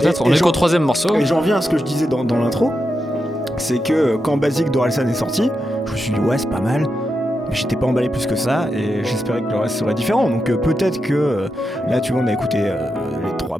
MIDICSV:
0, 0, Header, 1, 3, 480
1, 0, Start_track
1, 0, Tempo, 560748
1, 51, Time_signature, 4, 2, 24, 8
1, 11531, End_track
2, 0, Start_track
2, 0, Title_t, "Soft synth lead"
2, 0, Program_c, 0, 80
2, 0, Note_on_c, 0, 73, 102
2, 542, Note_on_c, 0, 75, 100
2, 555, Note_off_c, 0, 73, 0
2, 1017, Note_off_c, 0, 75, 0
2, 1022, Note_on_c, 0, 76, 95
2, 1702, Note_off_c, 0, 76, 0
2, 1987, Note_on_c, 0, 73, 99
2, 2203, Note_off_c, 0, 73, 0
2, 2224, Note_on_c, 0, 76, 109
2, 2469, Note_on_c, 0, 75, 110
2, 2481, Note_off_c, 0, 76, 0
2, 2948, Note_on_c, 0, 73, 87
2, 2960, Note_off_c, 0, 75, 0
2, 3659, Note_off_c, 0, 73, 0
2, 3900, Note_on_c, 0, 71, 105
2, 4139, Note_on_c, 0, 76, 120
2, 4152, Note_off_c, 0, 71, 0
2, 4375, Note_off_c, 0, 76, 0
2, 4386, Note_on_c, 0, 75, 109
2, 4624, Note_on_c, 0, 73, 93
2, 4636, Note_off_c, 0, 75, 0
2, 5097, Note_off_c, 0, 73, 0
2, 5824, Note_on_c, 0, 73, 102
2, 6061, Note_on_c, 0, 76, 110
2, 6074, Note_off_c, 0, 73, 0
2, 6309, Note_on_c, 0, 75, 111
2, 6321, Note_off_c, 0, 76, 0
2, 6738, Note_off_c, 0, 75, 0
2, 6745, Note_on_c, 0, 75, 61
2, 6787, Note_on_c, 0, 73, 89
2, 6799, Note_off_c, 0, 75, 0
2, 7499, Note_off_c, 0, 73, 0
2, 7739, Note_on_c, 0, 71, 109
2, 7978, Note_on_c, 0, 76, 118
2, 7991, Note_off_c, 0, 71, 0
2, 8216, Note_on_c, 0, 75, 108
2, 8229, Note_off_c, 0, 76, 0
2, 8451, Note_on_c, 0, 73, 107
2, 8464, Note_off_c, 0, 75, 0
2, 8933, Note_on_c, 0, 71, 87
2, 8946, Note_off_c, 0, 73, 0
2, 9412, Note_off_c, 0, 71, 0
2, 9903, Note_on_c, 0, 73, 94
2, 10057, Note_on_c, 0, 76, 99
2, 10070, Note_off_c, 0, 73, 0
2, 10373, Note_off_c, 0, 76, 0
2, 10378, Note_on_c, 0, 78, 113
2, 10621, Note_on_c, 0, 76, 98
2, 10633, Note_off_c, 0, 78, 0
2, 11336, Note_off_c, 0, 76, 0
2, 11531, End_track
3, 0, Start_track
3, 0, Title_t, "Tine electric piano"
3, 0, Program_c, 1, 4
3, 0, Control_c, 1, 64, 127
3, 63, Control_c, 1, 64, 0
3, 188, Control_c, 1, 64, 127
3, 286, Note_on_c, 1, 52, 90
3, 289, Note_on_c, 1, 59, 74
3, 293, Note_on_c, 1, 63, 71
3, 295, Note_on_c, 1, 66, 81
3, 297, Note_on_c, 1, 68, 86
3, 782, Note_off_c, 1, 52, 0
3, 784, Note_off_c, 1, 59, 0
3, 785, Note_off_c, 1, 63, 0
3, 786, Note_off_c, 1, 66, 0
3, 788, Note_off_c, 1, 68, 0
3, 928, Note_on_c, 1, 52, 69
3, 929, Note_on_c, 1, 59, 63
3, 932, Note_on_c, 1, 63, 64
3, 935, Note_on_c, 1, 66, 69
3, 937, Note_on_c, 1, 68, 82
3, 1111, Note_off_c, 1, 52, 0
3, 1111, Note_off_c, 1, 59, 0
3, 1112, Note_off_c, 1, 63, 0
3, 1114, Note_off_c, 1, 66, 0
3, 1115, Note_off_c, 1, 68, 0
3, 1162, Note_on_c, 1, 52, 68
3, 1165, Note_on_c, 1, 59, 67
3, 1169, Note_on_c, 1, 63, 67
3, 1172, Note_on_c, 1, 66, 65
3, 1173, Note_on_c, 1, 71, 87
3, 1348, Note_off_c, 1, 52, 0
3, 1349, Note_off_c, 1, 59, 0
3, 1351, Note_off_c, 1, 63, 0
3, 1352, Note_off_c, 1, 66, 0
3, 1353, Note_off_c, 1, 71, 0
3, 1404, Note_on_c, 1, 52, 74
3, 1405, Note_on_c, 1, 59, 78
3, 1409, Note_on_c, 1, 51, 72
3, 1412, Note_on_c, 1, 66, 79
3, 1414, Note_on_c, 1, 68, 92
3, 1893, Note_off_c, 1, 52, 0
3, 1894, Note_off_c, 1, 59, 0
3, 1895, Note_off_c, 1, 51, 0
3, 1897, Note_off_c, 1, 66, 0
3, 1898, Note_off_c, 1, 68, 0
3, 1966, Note_on_c, 1, 45, 79
3, 1968, Note_on_c, 1, 59, 79
3, 1970, Note_on_c, 1, 61, 82
3, 1974, Note_on_c, 1, 64, 75
3, 1977, Note_on_c, 1, 68, 89
3, 1984, Control_c, 1, 64, 0
3, 2135, Control_c, 1, 64, 127
3, 2590, Note_off_c, 1, 45, 0
3, 2591, Note_off_c, 1, 59, 0
3, 2592, Note_off_c, 1, 61, 0
3, 2594, Note_off_c, 1, 64, 0
3, 2595, Note_off_c, 1, 68, 0
3, 2688, Note_on_c, 1, 45, 64
3, 2691, Note_on_c, 1, 59, 63
3, 2694, Note_on_c, 1, 61, 62
3, 2696, Note_on_c, 1, 64, 60
3, 2700, Note_on_c, 1, 68, 77
3, 3183, Note_off_c, 1, 45, 0
3, 3184, Note_off_c, 1, 59, 0
3, 3186, Note_off_c, 1, 61, 0
3, 3187, Note_off_c, 1, 64, 0
3, 3189, Note_off_c, 1, 68, 0
3, 3325, Note_on_c, 1, 45, 80
3, 3329, Note_on_c, 1, 59, 73
3, 3331, Note_on_c, 1, 61, 75
3, 3332, Note_on_c, 1, 64, 77
3, 3337, Note_on_c, 1, 68, 84
3, 3813, Note_off_c, 1, 45, 0
3, 3815, Note_off_c, 1, 59, 0
3, 3817, Note_off_c, 1, 61, 0
3, 3817, Note_off_c, 1, 64, 0
3, 3819, Note_off_c, 1, 68, 0
3, 3893, Note_on_c, 1, 45, 72
3, 3894, Note_on_c, 1, 59, 71
3, 3897, Note_on_c, 1, 61, 69
3, 3899, Note_on_c, 1, 64, 75
3, 3903, Note_on_c, 1, 68, 85
3, 4514, Note_off_c, 1, 45, 0
3, 4514, Note_off_c, 1, 59, 0
3, 4515, Note_off_c, 1, 61, 0
3, 4517, Note_off_c, 1, 64, 0
3, 4519, Note_off_c, 1, 68, 0
3, 4609, Note_on_c, 1, 45, 66
3, 4615, Note_on_c, 1, 59, 62
3, 4617, Note_on_c, 1, 61, 59
3, 4618, Note_on_c, 1, 64, 64
3, 4619, Note_on_c, 1, 68, 78
3, 5103, Note_off_c, 1, 45, 0
3, 5106, Note_off_c, 1, 59, 0
3, 5107, Note_off_c, 1, 61, 0
3, 5108, Note_off_c, 1, 64, 0
3, 5109, Note_off_c, 1, 68, 0
3, 5243, Note_on_c, 1, 45, 98
3, 5245, Note_on_c, 1, 59, 80
3, 5248, Note_on_c, 1, 61, 90
3, 5251, Note_on_c, 1, 64, 89
3, 5253, Note_on_c, 1, 68, 107
3, 5333, Note_on_c, 1, 80, 78
3, 5555, Note_off_c, 1, 80, 0
3, 5562, Note_off_c, 1, 61, 0
3, 5566, Note_on_c, 1, 47, 86
3, 5569, Note_off_c, 1, 45, 0
3, 5569, Note_off_c, 1, 59, 0
3, 5570, Note_on_c, 1, 57, 87
3, 5572, Note_on_c, 1, 61, 84
3, 5572, Note_on_c, 1, 76, 69
3, 5573, Note_off_c, 1, 64, 0
3, 5574, Note_off_c, 1, 68, 0
3, 5575, Note_on_c, 1, 63, 65
3, 5577, Note_on_c, 1, 66, 97
3, 5583, Control_c, 1, 64, 0
3, 5629, Note_on_c, 1, 64, 85
3, 5646, Note_off_c, 1, 63, 0
3, 5745, Control_c, 1, 64, 127
3, 5795, Note_off_c, 1, 76, 0
3, 6373, Note_off_c, 1, 47, 0
3, 6375, Note_off_c, 1, 57, 0
3, 6376, Note_off_c, 1, 61, 0
3, 6378, Note_off_c, 1, 66, 0
3, 6404, Note_off_c, 1, 64, 0
3, 6529, Note_on_c, 1, 47, 73
3, 6531, Note_on_c, 1, 57, 63
3, 6536, Note_on_c, 1, 61, 61
3, 6537, Note_on_c, 1, 64, 65
3, 6541, Note_on_c, 1, 66, 80
3, 7024, Note_off_c, 1, 47, 0
3, 7024, Note_off_c, 1, 57, 0
3, 7027, Note_off_c, 1, 61, 0
3, 7027, Note_off_c, 1, 64, 0
3, 7030, Note_off_c, 1, 66, 0
3, 7166, Note_on_c, 1, 47, 82
3, 7170, Note_on_c, 1, 57, 77
3, 7172, Note_on_c, 1, 61, 73
3, 7174, Note_on_c, 1, 64, 73
3, 7178, Note_on_c, 1, 66, 86
3, 7654, Note_off_c, 1, 47, 0
3, 7656, Note_off_c, 1, 57, 0
3, 7657, Note_off_c, 1, 61, 0
3, 7658, Note_off_c, 1, 64, 0
3, 7660, Note_off_c, 1, 66, 0
3, 7729, Note_on_c, 1, 47, 78
3, 7733, Note_on_c, 1, 57, 72
3, 7734, Note_on_c, 1, 61, 72
3, 7738, Note_on_c, 1, 63, 53
3, 7740, Note_on_c, 1, 66, 79
3, 7794, Note_on_c, 1, 64, 69
3, 7807, Note_off_c, 1, 63, 0
3, 8352, Note_off_c, 1, 47, 0
3, 8354, Note_off_c, 1, 57, 0
3, 8354, Note_off_c, 1, 61, 0
3, 8357, Note_off_c, 1, 66, 0
3, 8384, Note_off_c, 1, 64, 0
3, 8448, Note_on_c, 1, 47, 72
3, 8450, Note_on_c, 1, 57, 65
3, 8453, Note_on_c, 1, 61, 64
3, 8455, Note_on_c, 1, 64, 64
3, 8457, Note_on_c, 1, 66, 76
3, 8943, Note_off_c, 1, 47, 0
3, 8944, Note_off_c, 1, 57, 0
3, 8945, Note_off_c, 1, 61, 0
3, 8946, Note_off_c, 1, 64, 0
3, 8947, Note_off_c, 1, 66, 0
3, 9087, Note_on_c, 1, 47, 79
3, 9089, Note_on_c, 1, 57, 75
3, 9090, Note_on_c, 1, 61, 77
3, 9093, Note_on_c, 1, 64, 73
3, 9096, Note_on_c, 1, 66, 93
3, 9574, Note_off_c, 1, 47, 0
3, 9576, Note_off_c, 1, 57, 0
3, 9576, Note_off_c, 1, 61, 0
3, 9578, Note_off_c, 1, 64, 0
3, 9579, Note_off_c, 1, 66, 0
3, 9663, Control_c, 1, 64, 0
3, 9834, Control_c, 1, 64, 127
3, 10127, Note_on_c, 1, 45, 74
3, 10129, Note_on_c, 1, 59, 68
3, 10129, Note_on_c, 1, 61, 73
3, 10133, Note_on_c, 1, 64, 64
3, 10136, Note_on_c, 1, 67, 66
3, 10191, Note_on_c, 1, 68, 84
3, 10206, Note_off_c, 1, 67, 0
3, 10933, Note_off_c, 1, 45, 0
3, 10934, Note_off_c, 1, 59, 0
3, 10934, Note_off_c, 1, 61, 0
3, 10936, Note_off_c, 1, 64, 0
3, 10965, Note_off_c, 1, 68, 0
3, 11082, Note_on_c, 1, 45, 86
3, 11085, Note_on_c, 1, 59, 89
3, 11087, Note_on_c, 1, 61, 85
3, 11089, Note_on_c, 1, 64, 92
3, 11094, Note_on_c, 1, 68, 104
3, 11316, Note_off_c, 1, 59, 0
3, 11323, Note_on_c, 1, 52, 92
3, 11324, Note_off_c, 1, 68, 0
3, 11326, Note_off_c, 1, 45, 0
3, 11326, Note_on_c, 1, 59, 87
3, 11328, Note_on_c, 1, 63, 87
3, 11329, Note_off_c, 1, 61, 0
3, 11330, Note_off_c, 1, 64, 0
3, 11331, Note_on_c, 1, 66, 82
3, 11334, Note_on_c, 1, 68, 100
3, 11341, Control_c, 1, 64, 0
3, 11498, Control_c, 1, 64, 127
3, 11531, Note_off_c, 1, 52, 0
3, 11531, Note_off_c, 1, 59, 0
3, 11531, Note_off_c, 1, 63, 0
3, 11531, Note_off_c, 1, 66, 0
3, 11531, Note_off_c, 1, 68, 0
3, 11531, End_track
0, 0, End_of_file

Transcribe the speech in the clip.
On et est qu'au troisième morceau. Et j'en viens à ce que je disais dans, dans l'intro, c'est que euh, quand Basic d'Orelsan est sorti, je me suis dit ouais c'est pas mal, mais j'étais pas emballé plus que ça et j'espérais que le reste serait différent. Donc euh, peut-être que euh, là tu vois on a écouté euh, les trois